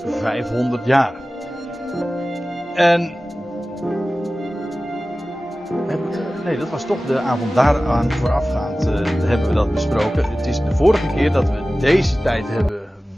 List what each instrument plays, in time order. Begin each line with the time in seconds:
Already playing: felt piano F3 G#3 G4, ambient pad F4, synth texture F5
0.04 felt piano A#3 D4
0.09 ambient pad C4, felt piano D#4 C5
0.28 ambient pad A#4
0.34 ambient pad D5
0.47 shaker
0.94 shaker
1.41 shaker
1.74 shaker
1.88 shaker
1.93 felt piano F3 D4
1.97 ambient pad D4, felt piano C5
2.19 ambient pad G#3
2.32 ambient pad C5, shaker
2.67 ambient pad F5
2.83 shaker
3.30 shaker
3.63 shaker
3.77 shaker
3.82 felt piano F3 G#3, riser
3.87 felt piano D#4 G4, ambient pad F4
4.04 ambient pad G5
4.14 ambient pad D#5
4.25 shaker
4.72 shaker
5.19 shaker
5.51 shaker
5.66 shaker
5.71 felt piano F3 G#3
5.76 felt piano B3 G4
5.90 shaker
6.13 shaker
6.21 ambient pad B4
6.37 shaker
6.61 shaker
7.08 shaker
7.40 shaker
7.55 shaker
7.60 detuned saw bass C2, felt piano D#3, ambient pad C4, synth texture G5, kick
7.64 felt piano D4, impact
7.68 felt piano A#4
7.88 ambient pad A#4
8.03 shaker
8.11 clap
8.25 ambient pad D5, kalimba D#5, kick, shaker
8.49 shaker
8.78 detuned saw bass C2, felt piano D#3
8.82 felt piano D4, kick
8.86 felt piano G4
8.96 detuned saw bass F2, shaker
9.06 clap
9.20 shaker
9.30 detuned saw bass D2
9.44 shaker
9.49 felt piano F3
9.53 felt piano D4 G#4, ambient pad D4, kick
9.58 ambient pad G#3
9.77 kalimba D5
9.91 shaker
9.97 ambient pad C5, clap
10.15 detuned saw bass D2, kick, shaker
10.24 low woodblock
10.39 ambient pad F5, shaker
10.71 kick
10.86 shaker
10.94 detuned saw bass G#1, clap
11.09 low woodblock, shaker
11.16 detuned saw bass F2, felt piano F3 D4
11.21 felt piano F5
11.33 shaker
11.38 felt piano G#3
11.42 detuned saw bass F1, ambient pad F4, felt piano G4 D#5, kick
11.47 ambient pad D#4
11.53 ambient pad G5
11.80 shaker
11.89 clap
12.04 kick, shaker
12.27 shaker
12.56 detuned saw bass F1, felt piano G#3, kick
12.60 felt piano G4 D5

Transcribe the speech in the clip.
500 jaar. En. Nee, dat was toch de avond daaraan voorafgaand uh, hebben we dat besproken. Het is de vorige keer dat we deze tijd hebben